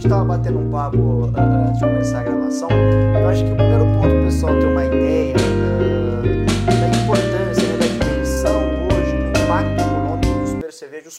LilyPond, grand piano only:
\new Staff \with { instrumentName = "Grand piano" } { \time 6/8 \key ees \major \tempo 4. = 45 f''4. f''8 d''4 | c''8 ees''8 d''8 c''8 c''4 | bes'4. f''8 d''4 | c''8 ees''8 d''8 ees''8 f''4 | }